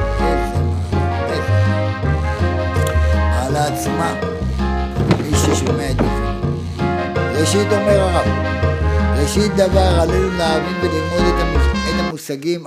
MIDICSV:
0, 0, Header, 1, 6, 480
1, 0, Start_track
1, 0, Tempo, 366300
1, 1689, Time_signature, 4, 2, 24, 8
1, 15865, End_track
2, 0, Start_track
2, 0, Title_t, "Accordion"
2, 0, Program_c, 0, 21
2, 0, Note_on_c, 0, 68, 67
2, 0, Note_on_c, 0, 73, 93
2, 437, Note_off_c, 0, 73, 0
2, 441, Note_off_c, 0, 68, 0
2, 1447, Note_on_c, 0, 73, 90
2, 1463, Note_on_c, 0, 70, 65
2, 1680, Note_off_c, 0, 70, 0
2, 1696, Note_off_c, 0, 73, 0
2, 1696, Note_on_c, 0, 75, 95
2, 1702, Note_on_c, 0, 72, 85
2, 2601, Note_off_c, 0, 75, 0
2, 2604, Note_off_c, 0, 72, 0
2, 2665, Note_on_c, 0, 67, 72
2, 2665, Note_on_c, 0, 72, 93
2, 2882, Note_off_c, 0, 67, 0
2, 2882, Note_off_c, 0, 72, 0
2, 2901, Note_on_c, 0, 72, 90
2, 2904, Note_on_c, 0, 68, 63
2, 3119, Note_off_c, 0, 72, 0
2, 3121, Note_off_c, 0, 68, 0
2, 3138, Note_on_c, 0, 72, 67
2, 3138, Note_on_c, 0, 75, 88
2, 3353, Note_off_c, 0, 75, 0
2, 3354, Note_off_c, 0, 72, 0
2, 3372, Note_on_c, 0, 75, 97
2, 3373, Note_on_c, 0, 72, 75
2, 4280, Note_off_c, 0, 72, 0
2, 4280, Note_off_c, 0, 75, 0
2, 9141, Note_on_c, 0, 75, 100
2, 9150, Note_on_c, 0, 72, 75
2, 9248, Note_off_c, 0, 75, 0
2, 9255, Note_off_c, 0, 72, 0
2, 9363, Note_on_c, 0, 77, 108
2, 9382, Note_on_c, 0, 72, 79
2, 9591, Note_off_c, 0, 77, 0
2, 9601, Note_off_c, 0, 72, 0
2, 9615, Note_on_c, 0, 75, 97
2, 9631, Note_on_c, 0, 72, 71
2, 9838, Note_off_c, 0, 75, 0
2, 9844, Note_off_c, 0, 72, 0
2, 9852, Note_on_c, 0, 77, 96
2, 9864, Note_on_c, 0, 72, 78
2, 10081, Note_off_c, 0, 72, 0
2, 10082, Note_on_c, 0, 75, 97
2, 10100, Note_off_c, 0, 77, 0
2, 10101, Note_on_c, 0, 72, 82
2, 10534, Note_off_c, 0, 75, 0
2, 10544, Note_off_c, 0, 72, 0
2, 10559, Note_on_c, 0, 75, 111
2, 10585, Note_on_c, 0, 72, 84
2, 11012, Note_off_c, 0, 75, 0
2, 11026, Note_off_c, 0, 72, 0
2, 11045, Note_on_c, 0, 75, 98
2, 11067, Note_on_c, 0, 72, 78
2, 11507, Note_off_c, 0, 72, 0
2, 11526, Note_on_c, 0, 72, 86
2, 11544, Note_off_c, 0, 75, 0
2, 11552, Note_on_c, 0, 68, 65
2, 11989, Note_off_c, 0, 68, 0
2, 11989, Note_off_c, 0, 72, 0
2, 12008, Note_on_c, 0, 72, 76
2, 12024, Note_on_c, 0, 68, 63
2, 12242, Note_off_c, 0, 68, 0
2, 12252, Note_on_c, 0, 70, 70
2, 12258, Note_off_c, 0, 72, 0
2, 12276, Note_on_c, 0, 67, 50
2, 12922, Note_off_c, 0, 70, 0
2, 12934, Note_off_c, 0, 67, 0
2, 15865, End_track
3, 0, Start_track
3, 0, Title_t, "Accordion"
3, 0, Program_c, 1, 21
3, 238, Note_on_c, 1, 61, 78
3, 243, Note_on_c, 1, 65, 73
3, 249, Note_on_c, 1, 68, 92
3, 579, Note_off_c, 1, 61, 0
3, 582, Note_off_c, 1, 65, 0
3, 585, Note_off_c, 1, 68, 0
3, 1207, Note_on_c, 1, 61, 78
3, 1211, Note_on_c, 1, 65, 75
3, 1216, Note_on_c, 1, 67, 84
3, 1544, Note_off_c, 1, 61, 0
3, 1546, Note_off_c, 1, 65, 0
3, 1549, Note_off_c, 1, 67, 0
3, 2165, Note_on_c, 1, 60, 76
3, 2173, Note_on_c, 1, 63, 61
3, 2183, Note_on_c, 1, 67, 75
3, 2504, Note_off_c, 1, 60, 0
3, 2508, Note_off_c, 1, 63, 0
3, 2513, Note_off_c, 1, 67, 0
3, 3128, Note_on_c, 1, 60, 69
3, 3136, Note_on_c, 1, 63, 54
3, 3141, Note_on_c, 1, 65, 70
3, 3466, Note_off_c, 1, 60, 0
3, 3470, Note_off_c, 1, 63, 0
3, 3472, Note_off_c, 1, 65, 0
3, 4097, Note_on_c, 1, 60, 77
3, 4102, Note_on_c, 1, 63, 75
3, 4106, Note_on_c, 1, 68, 93
3, 4430, Note_off_c, 1, 60, 0
3, 4433, Note_off_c, 1, 63, 0
3, 4435, Note_off_c, 1, 68, 0
3, 4809, Note_on_c, 1, 77, 61
3, 5034, Note_off_c, 1, 77, 0
3, 5048, Note_on_c, 1, 60, 76
3, 5054, Note_on_c, 1, 63, 74
3, 5054, Note_on_c, 1, 75, 67
3, 5055, Note_on_c, 1, 68, 79
3, 5386, Note_off_c, 1, 60, 0
3, 5389, Note_off_c, 1, 63, 0
3, 5390, Note_off_c, 1, 68, 0
3, 5500, Note_off_c, 1, 75, 0
3, 6006, Note_on_c, 1, 60, 86
3, 6011, Note_on_c, 1, 65, 79
3, 6015, Note_on_c, 1, 68, 91
3, 6346, Note_off_c, 1, 60, 0
3, 6348, Note_off_c, 1, 65, 0
3, 6350, Note_off_c, 1, 68, 0
3, 6956, Note_on_c, 1, 60, 83
3, 6965, Note_on_c, 1, 65, 72
3, 6971, Note_on_c, 1, 68, 82
3, 7301, Note_off_c, 1, 60, 0
3, 7305, Note_off_c, 1, 65, 0
3, 7308, Note_off_c, 1, 68, 0
3, 7919, Note_on_c, 1, 61, 84
3, 7922, Note_on_c, 1, 65, 78
3, 7928, Note_on_c, 1, 68, 85
3, 8262, Note_off_c, 1, 61, 0
3, 8264, Note_off_c, 1, 65, 0
3, 8267, Note_off_c, 1, 68, 0
3, 8885, Note_on_c, 1, 65, 80
3, 8887, Note_on_c, 1, 61, 71
3, 8892, Note_on_c, 1, 68, 91
3, 9225, Note_off_c, 1, 65, 0
3, 9226, Note_off_c, 1, 61, 0
3, 9229, Note_off_c, 1, 68, 0
3, 9851, Note_on_c, 1, 60, 67
3, 9858, Note_on_c, 1, 63, 66
3, 9864, Note_on_c, 1, 67, 76
3, 10189, Note_off_c, 1, 60, 0
3, 10192, Note_off_c, 1, 63, 0
3, 10195, Note_off_c, 1, 67, 0
3, 10822, Note_on_c, 1, 60, 68
3, 10827, Note_on_c, 1, 67, 79
3, 10828, Note_on_c, 1, 63, 60
3, 11154, Note_off_c, 1, 60, 0
3, 11156, Note_off_c, 1, 63, 0
3, 11156, Note_off_c, 1, 67, 0
3, 11782, Note_on_c, 1, 63, 60
3, 11787, Note_on_c, 1, 60, 62
3, 11791, Note_on_c, 1, 68, 75
3, 12113, Note_off_c, 1, 63, 0
3, 12116, Note_off_c, 1, 60, 0
3, 12118, Note_off_c, 1, 68, 0
3, 12741, Note_on_c, 1, 58, 64
3, 12751, Note_on_c, 1, 63, 60
3, 12755, Note_on_c, 1, 67, 74
3, 13072, Note_off_c, 1, 58, 0
3, 13077, Note_off_c, 1, 63, 0
3, 13080, Note_off_c, 1, 67, 0
3, 13697, Note_on_c, 1, 61, 70
3, 13706, Note_on_c, 1, 65, 61
3, 13707, Note_on_c, 1, 68, 78
3, 14030, Note_off_c, 1, 61, 0
3, 14034, Note_off_c, 1, 65, 0
3, 14035, Note_off_c, 1, 68, 0
3, 14647, Note_on_c, 1, 61, 82
3, 14659, Note_on_c, 1, 65, 75
3, 14664, Note_on_c, 1, 68, 96
3, 14984, Note_off_c, 1, 61, 0
3, 14990, Note_off_c, 1, 65, 0
3, 14993, Note_off_c, 1, 68, 0
3, 15611, Note_on_c, 1, 61, 74
3, 15617, Note_on_c, 1, 65, 69
3, 15622, Note_on_c, 1, 68, 76
3, 15865, Note_off_c, 1, 61, 0
3, 15865, Note_off_c, 1, 65, 0
3, 15865, Note_off_c, 1, 68, 0
3, 15865, End_track
4, 0, Start_track
4, 0, Title_t, "Trumpet"
4, 0, Program_c, 2, 56
4, 0, Note_on_c, 2, 56, 68
4, 431, Note_off_c, 2, 56, 0
4, 1445, Note_on_c, 2, 58, 78
4, 1670, Note_off_c, 2, 58, 0
4, 1681, Note_on_c, 2, 60, 97
4, 2593, Note_off_c, 2, 60, 0
4, 2660, Note_on_c, 2, 55, 75
4, 2879, Note_off_c, 2, 55, 0
4, 2913, Note_on_c, 2, 56, 79
4, 3126, Note_off_c, 2, 56, 0
4, 3163, Note_on_c, 2, 60, 75
4, 3371, Note_off_c, 2, 60, 0
4, 3398, Note_on_c, 2, 60, 78
4, 4292, Note_off_c, 2, 60, 0
4, 9140, Note_on_c, 2, 60, 73
4, 9247, Note_off_c, 2, 60, 0
4, 9372, Note_on_c, 2, 60, 89
4, 9592, Note_off_c, 2, 60, 0
4, 9600, Note_on_c, 2, 60, 78
4, 9829, Note_off_c, 2, 60, 0
4, 9848, Note_on_c, 2, 60, 87
4, 10074, Note_off_c, 2, 60, 0
4, 10082, Note_on_c, 2, 60, 81
4, 10534, Note_off_c, 2, 60, 0
4, 10569, Note_on_c, 2, 60, 84
4, 11018, Note_off_c, 2, 60, 0
4, 11049, Note_on_c, 2, 60, 79
4, 11497, Note_off_c, 2, 60, 0
4, 11540, Note_on_c, 2, 56, 80
4, 11983, Note_off_c, 2, 56, 0
4, 12021, Note_on_c, 2, 56, 68
4, 12241, Note_off_c, 2, 56, 0
4, 12246, Note_on_c, 2, 55, 63
4, 12918, Note_off_c, 2, 55, 0
4, 13221, Note_on_c, 2, 68, 89
4, 13464, Note_on_c, 2, 70, 98
4, 13484, Note_off_c, 2, 68, 0
4, 13926, Note_off_c, 2, 70, 0
4, 13934, Note_on_c, 2, 72, 99
4, 14883, Note_on_c, 2, 73, 98
4, 14903, Note_off_c, 2, 72, 0
4, 15145, Note_on_c, 2, 70, 107
4, 15165, Note_off_c, 2, 73, 0
4, 15377, Note_off_c, 2, 70, 0
4, 15385, Note_on_c, 2, 72, 107
4, 15823, Note_off_c, 2, 72, 0
4, 15865, End_track
5, 0, Start_track
5, 0, Title_t, "Analog synth bass"
5, 0, Program_c, 3, 38
5, 5, Note_on_c, 3, 32, 97
5, 583, Note_off_c, 3, 32, 0
5, 716, Note_on_c, 3, 41, 102
5, 1105, Note_off_c, 3, 41, 0
5, 1204, Note_on_c, 3, 41, 86
5, 1590, Note_off_c, 3, 41, 0
5, 1689, Note_on_c, 3, 41, 96
5, 1881, Note_off_c, 3, 41, 0
5, 1938, Note_on_c, 3, 43, 96
5, 2511, Note_off_c, 3, 43, 0
5, 2658, Note_on_c, 3, 39, 99
5, 3039, Note_off_c, 3, 39, 0
5, 3137, Note_on_c, 3, 41, 100
5, 3519, Note_off_c, 3, 41, 0
5, 3616, Note_on_c, 3, 41, 102
5, 3806, Note_off_c, 3, 41, 0
5, 3860, Note_on_c, 3, 39, 97
5, 4433, Note_off_c, 3, 39, 0
5, 4577, Note_on_c, 3, 48, 98
5, 4959, Note_off_c, 3, 48, 0
5, 5062, Note_on_c, 3, 41, 97
5, 5442, Note_off_c, 3, 41, 0
5, 5534, Note_on_c, 3, 41, 90
5, 5726, Note_off_c, 3, 41, 0
5, 5778, Note_on_c, 3, 36, 103
5, 6352, Note_off_c, 3, 36, 0
5, 6502, Note_on_c, 3, 44, 92
5, 6882, Note_off_c, 3, 44, 0
5, 6976, Note_on_c, 3, 41, 91
5, 7359, Note_off_c, 3, 41, 0
5, 7456, Note_on_c, 3, 41, 106
5, 7647, Note_off_c, 3, 41, 0
5, 7691, Note_on_c, 3, 32, 104
5, 8268, Note_off_c, 3, 32, 0
5, 8416, Note_on_c, 3, 41, 104
5, 8799, Note_off_c, 3, 41, 0
5, 8907, Note_on_c, 3, 41, 92
5, 9286, Note_off_c, 3, 41, 0
5, 9385, Note_on_c, 3, 41, 99
5, 9572, Note_off_c, 3, 41, 0
5, 9617, Note_on_c, 3, 43, 101
5, 10192, Note_off_c, 3, 43, 0
5, 10330, Note_on_c, 3, 39, 105
5, 10716, Note_off_c, 3, 39, 0
5, 10808, Note_on_c, 3, 41, 88
5, 11194, Note_off_c, 3, 41, 0
5, 11294, Note_on_c, 3, 41, 93
5, 11486, Note_off_c, 3, 41, 0
5, 11540, Note_on_c, 3, 39, 98
5, 12113, Note_off_c, 3, 39, 0
5, 12248, Note_on_c, 3, 39, 103
5, 12634, Note_off_c, 3, 39, 0
5, 12731, Note_on_c, 3, 39, 90
5, 13115, Note_off_c, 3, 39, 0
5, 13205, Note_on_c, 3, 37, 110
5, 13400, Note_off_c, 3, 37, 0
5, 14174, Note_on_c, 3, 41, 99
5, 14556, Note_off_c, 3, 41, 0
5, 14658, Note_on_c, 3, 32, 103
5, 15038, Note_off_c, 3, 32, 0
5, 15128, Note_on_c, 3, 37, 109
5, 15320, Note_off_c, 3, 37, 0
5, 15865, End_track
6, 0, Start_track
6, 0, Title_t, "Drums"
6, 242, Note_on_c, 9, 73, 69
6, 251, Note_on_c, 9, 63, 77
6, 252, Note_on_c, 9, 56, 70
6, 373, Note_off_c, 9, 73, 0
6, 382, Note_off_c, 9, 63, 0
6, 383, Note_off_c, 9, 56, 0
6, 482, Note_on_c, 9, 73, 60
6, 614, Note_off_c, 9, 73, 0
6, 724, Note_on_c, 9, 74, 65
6, 726, Note_on_c, 9, 63, 32
6, 726, Note_on_c, 9, 64, 84
6, 728, Note_on_c, 9, 56, 74
6, 855, Note_off_c, 9, 74, 0
6, 857, Note_off_c, 9, 63, 0
6, 857, Note_off_c, 9, 64, 0
6, 859, Note_off_c, 9, 56, 0
6, 1204, Note_on_c, 9, 73, 62
6, 1212, Note_on_c, 9, 56, 72
6, 1212, Note_on_c, 9, 66, 77
6, 1213, Note_on_c, 9, 63, 73
6, 1213, Note_on_c, 9, 64, 61
6, 1335, Note_off_c, 9, 73, 0
6, 1343, Note_off_c, 9, 56, 0
6, 1343, Note_off_c, 9, 66, 0
6, 1344, Note_off_c, 9, 63, 0
6, 1344, Note_off_c, 9, 64, 0
6, 1454, Note_on_c, 9, 73, 72
6, 1585, Note_off_c, 9, 73, 0
6, 1686, Note_on_c, 9, 56, 105
6, 1692, Note_on_c, 9, 74, 70
6, 1696, Note_on_c, 9, 63, 33
6, 1817, Note_off_c, 9, 56, 0
6, 1823, Note_off_c, 9, 74, 0
6, 1827, Note_off_c, 9, 63, 0
6, 2165, Note_on_c, 9, 56, 67
6, 2174, Note_on_c, 9, 73, 62
6, 2178, Note_on_c, 9, 63, 72
6, 2296, Note_off_c, 9, 56, 0
6, 2306, Note_off_c, 9, 73, 0
6, 2309, Note_off_c, 9, 63, 0
6, 2418, Note_on_c, 9, 73, 70
6, 2549, Note_off_c, 9, 73, 0
6, 2656, Note_on_c, 9, 56, 69
6, 2662, Note_on_c, 9, 74, 76
6, 2672, Note_on_c, 9, 63, 36
6, 2672, Note_on_c, 9, 64, 81
6, 2787, Note_off_c, 9, 56, 0
6, 2793, Note_off_c, 9, 74, 0
6, 2803, Note_off_c, 9, 63, 0
6, 2803, Note_off_c, 9, 64, 0
6, 3131, Note_on_c, 9, 56, 77
6, 3131, Note_on_c, 9, 66, 72
6, 3144, Note_on_c, 9, 73, 72
6, 3146, Note_on_c, 9, 63, 70
6, 3262, Note_off_c, 9, 56, 0
6, 3262, Note_off_c, 9, 66, 0
6, 3275, Note_off_c, 9, 73, 0
6, 3277, Note_off_c, 9, 63, 0
6, 3382, Note_on_c, 9, 73, 65
6, 3513, Note_off_c, 9, 73, 0
6, 3615, Note_on_c, 9, 56, 111
6, 3622, Note_on_c, 9, 74, 71
6, 3627, Note_on_c, 9, 63, 33
6, 3627, Note_on_c, 9, 64, 70
6, 3746, Note_off_c, 9, 56, 0
6, 3753, Note_off_c, 9, 74, 0
6, 3758, Note_off_c, 9, 63, 0
6, 3758, Note_off_c, 9, 64, 0
6, 4098, Note_on_c, 9, 56, 65
6, 4099, Note_on_c, 9, 73, 66
6, 4110, Note_on_c, 9, 63, 75
6, 4229, Note_off_c, 9, 56, 0
6, 4230, Note_off_c, 9, 73, 0
6, 4241, Note_off_c, 9, 63, 0
6, 4338, Note_on_c, 9, 73, 66
6, 4469, Note_off_c, 9, 73, 0
6, 4580, Note_on_c, 9, 74, 71
6, 4583, Note_on_c, 9, 56, 80
6, 4583, Note_on_c, 9, 63, 35
6, 4583, Note_on_c, 9, 64, 77
6, 4711, Note_off_c, 9, 74, 0
6, 4714, Note_off_c, 9, 56, 0
6, 4714, Note_off_c, 9, 63, 0
6, 4714, Note_off_c, 9, 64, 0
6, 4821, Note_on_c, 9, 65, 81
6, 4952, Note_off_c, 9, 65, 0
6, 5053, Note_on_c, 9, 56, 72
6, 5053, Note_on_c, 9, 66, 89
6, 5057, Note_on_c, 9, 73, 71
6, 5068, Note_on_c, 9, 63, 74
6, 5184, Note_off_c, 9, 56, 0
6, 5184, Note_off_c, 9, 66, 0
6, 5188, Note_off_c, 9, 73, 0
6, 5199, Note_off_c, 9, 63, 0
6, 5295, Note_on_c, 9, 66, 88
6, 5302, Note_on_c, 9, 73, 69
6, 5426, Note_off_c, 9, 66, 0
6, 5433, Note_off_c, 9, 73, 0
6, 5533, Note_on_c, 9, 56, 110
6, 5533, Note_on_c, 9, 74, 71
6, 5546, Note_on_c, 9, 63, 32
6, 5664, Note_off_c, 9, 56, 0
6, 5664, Note_off_c, 9, 74, 0
6, 5677, Note_off_c, 9, 63, 0
6, 6009, Note_on_c, 9, 73, 66
6, 6017, Note_on_c, 9, 56, 68
6, 6024, Note_on_c, 9, 63, 76
6, 6140, Note_off_c, 9, 73, 0
6, 6148, Note_off_c, 9, 56, 0
6, 6155, Note_off_c, 9, 63, 0
6, 6252, Note_on_c, 9, 73, 61
6, 6383, Note_off_c, 9, 73, 0
6, 6492, Note_on_c, 9, 74, 72
6, 6498, Note_on_c, 9, 56, 77
6, 6504, Note_on_c, 9, 63, 34
6, 6504, Note_on_c, 9, 64, 81
6, 6623, Note_off_c, 9, 74, 0
6, 6629, Note_off_c, 9, 56, 0
6, 6635, Note_off_c, 9, 63, 0
6, 6635, Note_off_c, 9, 64, 0
6, 6968, Note_on_c, 9, 73, 70
6, 6980, Note_on_c, 9, 63, 76
6, 6980, Note_on_c, 9, 64, 63
6, 6983, Note_on_c, 9, 56, 76
6, 6983, Note_on_c, 9, 66, 72
6, 7099, Note_off_c, 9, 73, 0
6, 7111, Note_off_c, 9, 63, 0
6, 7111, Note_off_c, 9, 64, 0
6, 7114, Note_off_c, 9, 56, 0
6, 7114, Note_off_c, 9, 66, 0
6, 7209, Note_on_c, 9, 73, 75
6, 7340, Note_off_c, 9, 73, 0
6, 7452, Note_on_c, 9, 74, 63
6, 7460, Note_on_c, 9, 56, 111
6, 7462, Note_on_c, 9, 63, 34
6, 7462, Note_on_c, 9, 64, 71
6, 7583, Note_off_c, 9, 74, 0
6, 7591, Note_off_c, 9, 56, 0
6, 7593, Note_off_c, 9, 63, 0
6, 7593, Note_off_c, 9, 64, 0
6, 7933, Note_on_c, 9, 73, 66
6, 7941, Note_on_c, 9, 63, 70
6, 7948, Note_on_c, 9, 56, 59
6, 8064, Note_off_c, 9, 73, 0
6, 8072, Note_off_c, 9, 63, 0
6, 8079, Note_off_c, 9, 56, 0
6, 8172, Note_on_c, 9, 73, 60
6, 8303, Note_off_c, 9, 73, 0
6, 8410, Note_on_c, 9, 74, 69
6, 8424, Note_on_c, 9, 56, 73
6, 8433, Note_on_c, 9, 63, 36
6, 8433, Note_on_c, 9, 64, 87
6, 8541, Note_off_c, 9, 74, 0
6, 8555, Note_off_c, 9, 56, 0
6, 8564, Note_off_c, 9, 63, 0
6, 8564, Note_off_c, 9, 64, 0
6, 8890, Note_on_c, 9, 73, 75
6, 8898, Note_on_c, 9, 56, 70
6, 8914, Note_on_c, 9, 63, 81
6, 8914, Note_on_c, 9, 64, 65
6, 9021, Note_off_c, 9, 73, 0
6, 9029, Note_off_c, 9, 56, 0
6, 9045, Note_off_c, 9, 63, 0
6, 9045, Note_off_c, 9, 64, 0
6, 9138, Note_on_c, 9, 73, 63
6, 9270, Note_off_c, 9, 73, 0
6, 9369, Note_on_c, 9, 74, 77
6, 9380, Note_on_c, 9, 56, 116
6, 9388, Note_on_c, 9, 63, 31
6, 9388, Note_on_c, 9, 64, 66
6, 9500, Note_off_c, 9, 74, 0
6, 9511, Note_off_c, 9, 56, 0
6, 9519, Note_off_c, 9, 63, 0
6, 9519, Note_off_c, 9, 64, 0
6, 9854, Note_on_c, 9, 73, 66
6, 9857, Note_on_c, 9, 63, 77
6, 9865, Note_on_c, 9, 56, 66
6, 9985, Note_off_c, 9, 73, 0
6, 9988, Note_off_c, 9, 63, 0
6, 9996, Note_off_c, 9, 56, 0
6, 10092, Note_on_c, 9, 73, 67
6, 10223, Note_off_c, 9, 73, 0
6, 10329, Note_on_c, 9, 74, 74
6, 10340, Note_on_c, 9, 56, 78
6, 10345, Note_on_c, 9, 63, 35
6, 10345, Note_on_c, 9, 64, 81
6, 10460, Note_off_c, 9, 74, 0
6, 10471, Note_off_c, 9, 56, 0
6, 10477, Note_off_c, 9, 63, 0
6, 10477, Note_off_c, 9, 64, 0
6, 10815, Note_on_c, 9, 73, 70
6, 10822, Note_on_c, 9, 63, 77
6, 10822, Note_on_c, 9, 64, 61
6, 10830, Note_on_c, 9, 56, 76
6, 10830, Note_on_c, 9, 66, 78
6, 10946, Note_off_c, 9, 73, 0
6, 10953, Note_off_c, 9, 63, 0
6, 10953, Note_off_c, 9, 64, 0
6, 10962, Note_off_c, 9, 56, 0
6, 10962, Note_off_c, 9, 66, 0
6, 11055, Note_on_c, 9, 73, 67
6, 11186, Note_off_c, 9, 73, 0
6, 11291, Note_on_c, 9, 74, 68
6, 11308, Note_on_c, 9, 56, 117
6, 11310, Note_on_c, 9, 63, 34
6, 11310, Note_on_c, 9, 64, 72
6, 11422, Note_off_c, 9, 74, 0
6, 11439, Note_off_c, 9, 56, 0
6, 11441, Note_off_c, 9, 63, 0
6, 11441, Note_off_c, 9, 64, 0
6, 11782, Note_on_c, 9, 73, 63
6, 11787, Note_on_c, 9, 63, 81
6, 11791, Note_on_c, 9, 56, 68
6, 11913, Note_off_c, 9, 73, 0
6, 11918, Note_off_c, 9, 63, 0
6, 11922, Note_off_c, 9, 56, 0
6, 12019, Note_on_c, 9, 73, 64
6, 12150, Note_off_c, 9, 73, 0
6, 12254, Note_on_c, 9, 74, 71
6, 12266, Note_on_c, 9, 63, 87
6, 12268, Note_on_c, 9, 56, 81
6, 12386, Note_off_c, 9, 74, 0
6, 12397, Note_off_c, 9, 63, 0
6, 12399, Note_off_c, 9, 56, 0
6, 12498, Note_on_c, 9, 63, 70
6, 12630, Note_off_c, 9, 63, 0
6, 12730, Note_on_c, 9, 73, 69
6, 12741, Note_on_c, 9, 64, 72
6, 12744, Note_on_c, 9, 56, 67
6, 12744, Note_on_c, 9, 66, 80
6, 12861, Note_off_c, 9, 73, 0
6, 12872, Note_off_c, 9, 64, 0
6, 12875, Note_off_c, 9, 56, 0
6, 12875, Note_off_c, 9, 66, 0
6, 12974, Note_on_c, 9, 73, 61
6, 12982, Note_on_c, 9, 64, 99
6, 13105, Note_off_c, 9, 73, 0
6, 13113, Note_off_c, 9, 64, 0
6, 13222, Note_on_c, 9, 74, 70
6, 13223, Note_on_c, 9, 56, 117
6, 13353, Note_off_c, 9, 74, 0
6, 13354, Note_off_c, 9, 56, 0
6, 13695, Note_on_c, 9, 73, 72
6, 13697, Note_on_c, 9, 63, 73
6, 13706, Note_on_c, 9, 56, 72
6, 13826, Note_off_c, 9, 73, 0
6, 13829, Note_off_c, 9, 63, 0
6, 13837, Note_off_c, 9, 56, 0
6, 13937, Note_on_c, 9, 73, 73
6, 14068, Note_off_c, 9, 73, 0
6, 14172, Note_on_c, 9, 74, 72
6, 14181, Note_on_c, 9, 56, 87
6, 14303, Note_off_c, 9, 74, 0
6, 14312, Note_off_c, 9, 56, 0
6, 14651, Note_on_c, 9, 73, 78
6, 14657, Note_on_c, 9, 56, 70
6, 14657, Note_on_c, 9, 66, 80
6, 14659, Note_on_c, 9, 63, 84
6, 14783, Note_off_c, 9, 73, 0
6, 14788, Note_off_c, 9, 56, 0
6, 14788, Note_off_c, 9, 66, 0
6, 14790, Note_off_c, 9, 63, 0
6, 14896, Note_on_c, 9, 73, 75
6, 15027, Note_off_c, 9, 73, 0
6, 15134, Note_on_c, 9, 56, 115
6, 15139, Note_on_c, 9, 74, 79
6, 15265, Note_off_c, 9, 56, 0
6, 15270, Note_off_c, 9, 74, 0
6, 15374, Note_on_c, 9, 63, 77
6, 15505, Note_off_c, 9, 63, 0
6, 15613, Note_on_c, 9, 73, 72
6, 15615, Note_on_c, 9, 56, 65
6, 15620, Note_on_c, 9, 63, 81
6, 15744, Note_off_c, 9, 73, 0
6, 15746, Note_off_c, 9, 56, 0
6, 15751, Note_off_c, 9, 63, 0
6, 15865, End_track
0, 0, End_of_file